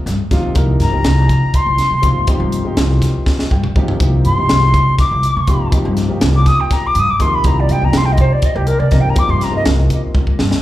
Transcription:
0.06 G2, snare, closed hi-hat
0.19 muted upright bass stroke
0.31 D#2 C3 F3 A#3 D#4 F4, kick, snare, closed hi-hat
0.54 C2 C3 F3 A#3 D#4 A#4, kick, closed hi-hat
0.80 G2 A#5, snare, closed hi-hat
0.92 C2 C3 F3 A#3 D#4 G4
1.04 C2, snare, closed hi-hat
1.29 C3, kick, closed hi-hat
1.54 C6, muted upright bass stroke, kick, closed hi-hat
1.66 C2
1.78 snare, closed hi-hat
1.91 C3
2.02 C3 F3 A#3 D#4 F4, kick, closed hi-hat
2.15 G2
2.27 C3 F3 A#3 D#4 G4, kick, closed hi-hat
2.40 G2
2.52 closed hi-hat
2.64 C3 F3 A#3 D#4 G4, muted upright bass stroke
2.77 C2, snare, closed hi-hat
3.02 kick, snare, closed hi-hat
3.26 kick, snare
3.39 snare
3.51 G2 G5, kick
3.64 muted upright bass stroke, mid tom
3.76 D#2 C3 F3 A#3 D#4 G4 D#5, kick
3.88 floor tom
4.00 C2 C3 F3 A#3 D#4 G4, kick, closed hi-hat
4.25 G2 C6, closed hi-hat
4.37 C2 C3 F3 A#3 D#4 G4
4.49 C2, snare, closed hi-hat
4.74 C3, kick, closed hi-hat
4.98 D6, muted upright bass stroke, kick, snare, closed hi-hat
5.11 C2
5.23 closed hi-hat
5.37 C3
5.47 C3 F3 A#3 D#4 G4, kick, closed hi-hat
5.61 G2
5.72 C3 F3 A#3 D#4 G4, kick, closed hi-hat
5.85 G2
5.97 snare, closed hi-hat
6.09 C3 F3 A#3 D#4 G4, muted upright bass stroke
6.21 C2, snare, closed hi-hat
6.35 D6
6.46 D#6, kick, snare, closed hi-hat
6.60 G5
6.71 A#5, kick, snare, closed hi-hat
6.86 D6
6.95 G2 D#6, closed hi-hat
7.08 D6, muted upright bass stroke
7.20 D#2 C3 F3 A#3 D#4 A#4 C6, kick, closed hi-hat
7.34 B5
7.44 C2 C3 F3 A#3 D#4 G4 A#5, kick, closed hi-hat
7.60 D5
7.69 G2 G5, closed hi-hat
7.81 C2 C3 F3 A#3 D#4 G4 A#5
7.93 C2 C6, snare, closed hi-hat
8.05 G5
8.12 D#5
8.18 C3 C5, kick, closed hi-hat
8.32 D5
8.42 D#5, muted upright bass stroke, kick, closed hi-hat
8.55 C2 G4
8.67 A#4, closed hi-hat
8.79 C3 D5
8.91 C3 F3 A#3 D#4 A#4 D#5, kick, snare, closed hi-hat
9.00 G2 G5
9.09 A#5
9.15 C3 F3 A#3 D#4 G4 D6, kick, closed hi-hat
9.29 G2 C6
9.41 A#5, snare, closed hi-hat
9.52 C3 F3 A#3 D#4 A#4, muted upright bass stroke
9.56 D#5
9.65 C2, snare, closed hi-hat
9.90 kick, closed hi-hat
10.14 kick, high tom
10.27 kick
10.39 G2, snare
10.51 muted upright bass stroke, snare

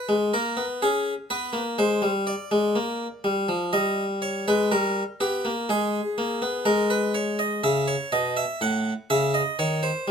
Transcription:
Already playing: B4
0.09 G#3
0.34 A#3 A#4
0.57 B3
0.82 C#4 G#4
1.30 B3 B4
1.53 A#3
1.78 G#3 C5
2.02 G3
2.27 D5
2.51 G#3
2.75 A#3
3.24 G3
3.49 F3
3.73 G3 D#5
4.22 C#5
4.48 G#3 B4
4.72 G3 A#4
5.20 B3 G4
5.45 A#3
5.69 G#3 G#4
6.18 A#3
6.42 B3
6.65 G#3 A#4
6.90 B4
7.14 C#5
7.39 D#5
7.64 C#3 E5
7.88 C#5
8.12 B2 D#5
8.37 E5
8.61 A2 F#5
9.10 C#3 E5
9.34 D#5
9.59 D#3 C#5
9.83 C5
10.08 G3

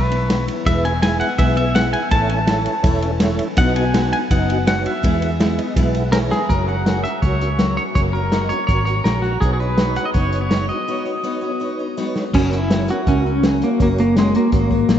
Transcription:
Already playing: B1 E2 B2 E3 G#3 B3 E4 B4
0.11 E3 G#3 B3 E4, ride
0.30 E3 G#3 B3 E4, snare, ride
0.48 E3 G#3 B3 E4, ride
0.66 E1 E2 B2 E3 G#3 B3 E4 G#4 B4 E5, kick, ride
0.85 E3 G#3 B3 E4 G#5, ride
1.02 E3 G#3 B3 E4 G#4 B4 E5 G#5, snare, ride
1.20 E3 G#3 B3 E4 F#5, ride
1.38 B1 E2 B2 E3 G#3 B3 E4 G#4 B4 E5, kick, ride
1.56 E3 G#3 B3 E4 E5, ride
1.74 E3 G#3 B3 E4 G#4 B4 E5 F#5, snare, ride
1.93 E3 G#3 B3 E4 G#5, ride
2.10 A1 A2 E3 A3 C#4 E4 A4 C#5 E5 A5, kick, ride
2.29 A3 C#4 E4 A5, ride
2.47 E3 A3 C#4 E4 A4 C#5 E5, snare, ride
2.66 A3 C#4 E4, ride
2.83 E1 A2 E3 A3 C#4 E4 A4 C#5 E5, kick, ride
3.02 A3 C#4 E4, ride
3.20 E3 A3 C#4 E4 A4 C#5 E5, snare, ride
3.39 C#4 E4, ride
3.43 A3
3.57 B1 B2 F#3 B3 D#4 F#4 B4 D#5 F#5, kick, ride
3.76 B3 D#4 F#4 G#5, ride
3.94 F#3 B3 D#4 F#4 B4 F#5, snare, ride
4.13 B3 D#4 F#4 G#5, ride
4.30 F#1 B2 F#3 B3 D#4 F#4 B4 D#5 F#5, kick, ride
4.49 B3 D#4 F#4, ride
4.67 F#3 B3 D#4 F#4 B4 C#5 F#5, snare, ride
4.85 B3 D#4 F#4 E5, ride
5.03 E2 B2 E3 G#3 B3 E4 G#4 B4 E5, kick, ride
5.22 E3 G#3 B3 G#4, ride
5.40 E3 G#3 B3 E4 G#4 B4 E5, snare, ride
5.58 E3 G#3 B3 G#4 D#5, ride
5.76 B1 E2 B2 E3 G#3 B3 E4 G#4 B4 E5, kick, ride
5.94 E3 G#3 B3 G#4 F#5, ride
6.12 E3 G#3 B3 E4 G#4 A#4 B4 C#5 G#5, snare, ride
6.31 E3 G#3 B3 G#4 B5, snare
6.49 F#1 F#2 C#3 F#3 A#3 C#4 F#4 A#4 C#5, kick, closed hi-hat
6.68 F#3 A#3 C#4 F#4 F#5
6.86 F#2 C#3 F#3 A#3 C#4 F#4 A#4 C#5, snare, closed hi-hat
7.04 F#3 A#3 C#4 F#4 E5, closed hi-hat
7.22 C#2 F#3 A#3 C#4 F#4 A#4 C#5, kick, closed hi-hat
7.41 F#3 A#3 C#4 F#4, closed hi-hat
7.59 F#2 C#3 F#3 A#3 C#4 F#4 A#4 C#5, snare, closed hi-hat
7.77 F#3 A#3 C#4 F#4 C#5
7.95 F#1 F#2 C#3 F#3 A#3 C#4 F#4 A#4 C#5, kick, closed hi-hat
8.13 F#3 A#3 C#4 F#4 A#4
8.32 F#2 C#3 F#3 A#3 C#4 F#4 A#4 D#5, snare, closed hi-hat
8.49 F#3 A#3 C#4 F#4 C#5, closed hi-hat
8.67 G#1 F#3 A#3 C#4 F#4 A#4 C#5, kick, closed hi-hat
8.85 F#3 A#3 C#4 F#4 C#5, closed hi-hat
9.04 A#1 F#2 C#3 F#3 A#3 C#4 F#4 A#4 C#5, snare, closed hi-hat
9.22 F#3 A#3 C#4 F#4
9.41 B1 B3 D#4 F#4 G#4 B4 C#5, kick, closed hi-hat
9.53 G#4
9.60 D#4 F#4 B4 C#5
9.78 B3 D#4 F#4 B4 C#5, snare, closed hi-hat
9.96 D#4 F#4 C#5 F#5, closed hi-hat
10.05 D#5
10.14 F#1 B3 D#4 F#4 B4 C#5, kick, closed hi-hat
10.32 D#4 F#4 C#5, closed hi-hat
10.41 C#5
10.51 B3 D#4 F#4 B4 C#5, snare, closed hi-hat
10.69 D#4 F#4 C#5 D#5
10.88 B3 D#4 F#4 B4 C#5
11.05 D#4 F#4 C#5
11.24 B3 D#4 F#4 B4 C#5
11.41 D#4 F#4 C#5
11.60 B3 D#4 F#4 B4 C#5
11.79 D#4 F#4 C#5
11.97 B3 D#4 F#4 B4 C#5, snare
12.15 D#4 F#4 C#5, snare
12.33 F#1 F#3 A#3 C#4 F#4 A#4 C#5, kick, crash
12.52 C#4 E4 F#4 A#4, closed hi-hat
12.70 F#3 A#3 C#4 F#4 A#4 C#5, snare, closed hi-hat
12.88 C#4 F#4 A#4 C#5, closed hi-hat
13.07 C#2 A#3 C#4 F#4 A#4 E5, kick, closed hi-hat
13.26 C#4 F#4 A#4
13.43 F#3 A#3 C#4 F#4 A#4 C#5, snare, closed hi-hat
13.62 A#3 C#4 F#4 A#4, closed hi-hat
13.80 F#1 F#3 A#3 C#4 F#4 A#4 C#5, kick, closed hi-hat
13.98 A#3 C#4 F#4 A#4, closed hi-hat
14.16 F#3 G#3 A#3 C#4 F#4 A#4 C#5, snare, closed hi-hat
14.34 A#3 C#4 F#4 A#4 C#5, closed hi-hat
14.52 G#1 A#3 C#4 F#4 A#4 C#5, kick, closed hi-hat
14.71 C#4 F#4 A#4, kick
14.89 A#1 F#3 A#3 C#4 F#4 A#4 C#5, snare, closed hi-hat

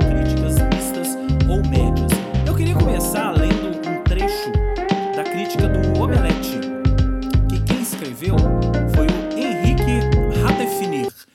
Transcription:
Already playing: G3 D#4
0.01 C2 A#3 C4 D#4, kick, closed hi-hat
0.08 D5
0.25 closed hi-hat
0.37 closed hi-hat
0.57 C4, kick, closed hi-hat
0.72 snare, closed hi-hat
0.94 closed hi-hat
1.05 closed hi-hat
1.29 D2, closed hi-hat
1.40 kick, closed hi-hat
1.64 closed hi-hat
1.73 D#2 D#3 G3 A#3, kick, closed hi-hat
1.78 C4 F4
1.97 closed hi-hat
2.10 snare, closed hi-hat
2.34 C2, snare, closed hi-hat
2.46 G1, closed hi-hat
2.66 closed hi-hat
2.75 D#3 F3
2.80 G#3, kick, closed hi-hat
2.85 C4 F4
3.04 closed hi-hat
3.16 D4, closed hi-hat
3.36 D#4, kick, closed hi-hat
3.50 snare, closed hi-hat
3.73 closed hi-hat
3.83 F4, closed hi-hat
4.06 kick, closed hi-hat
4.19 G#4, closed hi-hat
4.43 closed hi-hat
4.54 kick, closed hi-hat
4.76 G4, closed hi-hat
4.89 snare, closed hi-hat
5.14 closed hi-hat
5.25 F4, closed hi-hat
5.45 closed hi-hat
5.54 D#3 G3
5.59 F1 G#3 D#4, kick, closed hi-hat
5.64 C4 D5
5.83 closed hi-hat
5.95 closed hi-hat
6.08 B3
6.15 C4, kick, closed hi-hat
6.30 snare, closed hi-hat
6.52 closed hi-hat
6.62 closed hi-hat
6.85 G1, kick, closed hi-hat
6.98 kick, closed hi-hat
7.22 closed hi-hat
7.33 G#1, kick, closed hi-hat
7.55 closed hi-hat
7.68 snare, closed hi-hat
7.92 snare, closed hi-hat
8.05 closed hi-hat
8.24 G#1, closed hi-hat
8.32 D#3 G#3
8.38 A#1 A#3, kick, closed hi-hat
8.42 C4 F4
8.62 closed hi-hat
8.74 D4, closed hi-hat
8.94 D#4, kick, closed hi-hat
9.09 snare, closed hi-hat
9.31 closed hi-hat
9.42 F4, closed hi-hat
9.64 C2, kick, closed hi-hat
9.78 G#4, closed hi-hat
10.01 closed hi-hat
10.11 D#3 G#3 A#3, kick, closed hi-hat
10.15 C4 F4
10.35 A#1, closed hi-hat
10.48 G4, snare, closed hi-hat
10.72 closed hi-hat
10.84 closed hi-hat
11.04 closed hi-hat

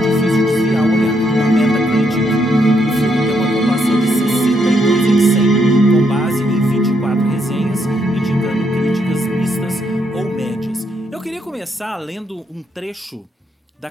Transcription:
Already playing: D3 A3 B3 E4 A4
3.24 C#3 G#3 F4 G#4
6.55 C#3 F#3 A3 E4 A4

